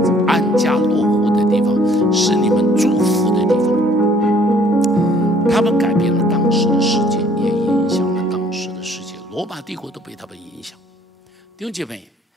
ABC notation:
X:1
M:4/4
L:1/8
Q:1/4=122
K:A#phr
V:1 name="Felt piano" clef=bass
F, G, B, D G, G, B, D | F, G, B, D F, G, B, D | G, G, A, C E, G, A, C | E, G, A, C G, G, A, C |
F, z6 z | z8 |]